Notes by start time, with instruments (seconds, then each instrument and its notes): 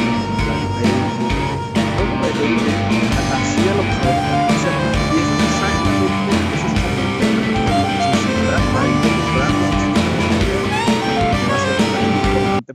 Already playing: picked electric bass A#1, overdriven electric guitar A#2, harmonica A#4
0.16 picked electric bass G1, overdriven electric guitar G2
0.38 picked electric bass D2, overdriven electric guitar D3, kick, open hi-hat
0.60 picked electric bass G1, overdriven electric guitar G2
0.84 picked electric bass G1, overdriven electric guitar G2, snare, open hi-hat
1.06 muted picked electric bass stroke, muted overdriven electric guitar stroke
1.19 snare
1.30 picked electric bass C#2, overdriven electric guitar C#3, kick, open hi-hat
1.74 picked electric bass G1, overdriven electric guitar G2, snare, open hi-hat
1.98 picked electric bass C2, overdriven electric guitar C3, kick
2.22 snare
2.33 snare
2.42 picked electric bass A#1, overdriven electric guitar A#2
2.56 snare
2.66 picked electric bass G1, overdriven electric guitar G2, snare
2.89 picked electric bass A#1, overdriven electric guitar A#2, snare
3.02 snare
3.11 picked electric bass G1, overdriven electric guitar G2 D3, kick, crash
3.34 picked electric bass G1, overdriven electric guitar G2 D3
3.57 picked electric bass G1, overdriven electric guitar G2 E3, snare, open hi-hat
3.80 overdriven electric guitar G2 E3
3.89 harmonica G5, kick
4.01 picked electric bass D2, overdriven electric guitar G2 D3, kick, open hi-hat
4.05 harmonica F5
4.20 picked electric bass D2, harmonica G5
4.24 overdriven electric guitar G2 D3
4.34 harmonica F5
4.47 picked electric bass D2, overdriven electric guitar G2 E3, harmonica D5, snare, open hi-hat
4.63 harmonica C#5
4.70 picked electric bass D2, overdriven electric guitar G2 E3
4.78 harmonica C5
4.93 picked electric bass D2, overdriven electric guitar G2 D3, harmonica D5, kick, open hi-hat
5.10 harmonica D5
5.15 picked electric bass D2, overdriven electric guitar G2 D3
5.38 picked electric bass D#2, overdriven electric guitar G2 E3, snare, open hi-hat
5.61 picked electric bass D#2, overdriven electric guitar G2 E3
5.74 kick
5.85 overdriven electric guitar G2 D3, picked electric bass G2, kick, open hi-hat
6.07 overdriven electric guitar G2 D3, picked electric bass G2
6.29 picked electric bass F2, overdriven electric guitar G2 E3, snare, open hi-hat
6.52 picked electric bass D2, overdriven electric guitar G2 E3
6.75 picked electric bass C2, overdriven electric guitar C3 G3, kick, open hi-hat
6.97 picked electric bass C2, overdriven electric guitar C3 G3
7.19 picked electric bass C2, overdriven electric guitar C3 A3, snare, open hi-hat
7.43 overdriven electric guitar C3 A3
7.55 harmonica G5, kick
7.66 picked electric bass G2, overdriven electric guitar C3 G3, kick, open hi-hat
7.71 harmonica F5
7.84 harmonica G5
7.89 picked electric bass G2, overdriven electric guitar C3 G3
8.00 harmonica F5
8.12 picked electric bass G2, overdriven electric guitar C3 A3, harmonica D5, snare, open hi-hat
8.29 harmonica C5
8.34 picked electric bass F1, overdriven electric guitar C3 A3, snare
8.42 harmonica C5
8.57 picked electric bass G1, overdriven electric guitar G2 D3, harmonica D5, kick, open hi-hat
8.74 harmonica D5
8.81 picked electric bass D2, overdriven electric guitar G2 D3
9.03 picked electric bass D#2, overdriven electric guitar G2 E3, snare, open hi-hat
9.25 picked electric bass D#2, overdriven electric guitar G2 E3
9.38 kick
9.48 overdriven electric guitar G2 D3, picked electric bass G2, kick, open hi-hat
9.71 overdriven electric guitar G2 D3, picked electric bass G2, kick
9.94 picked electric bass F2, overdriven electric guitar G2 E3, snare, open hi-hat
10.18 picked electric bass F2, overdriven electric guitar G2 E3, snare
10.30 snare
10.40 picked electric bass C2, overdriven electric guitar C3 G3, kick, open hi-hat
10.64 picked electric bass C2, overdriven electric guitar C3 G3
10.71 harmonica A#5
10.86 picked electric bass C2, overdriven electric guitar C3 A3, snare, open hi-hat
11.02 harmonica G5
11.08 overdriven electric guitar C3 A3
11.17 harmonica F5, kick
11.30 picked electric bass G2, overdriven electric guitar C3 G3, harmonica D5, kick, open hi-hat
11.49 harmonica C#5
11.54 picked electric bass G2, overdriven electric guitar C3 G3
11.64 harmonica C5
11.76 picked electric bass G2, overdriven electric guitar C3 A3, harmonica A#4, snare, open hi-hat
11.96 overdriven electric guitar C3 A3, harmonica G4
12.00 picked electric bass G2
12.14 snare
12.23 picked electric bass G2, overdriven electric guitar C3 G3, kick, open hi-hat
12.44 picked electric bass G2, overdriven electric guitar C3 G3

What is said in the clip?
no publicaba en Facebook. No, no, él, él ha- hacía lo que sabía que tenía que hacer. Y eso es exactamente, ese es exactamente el perfil que Dios necesita para involucrarlo en esta historia de Elías, que, que va a ser tan importante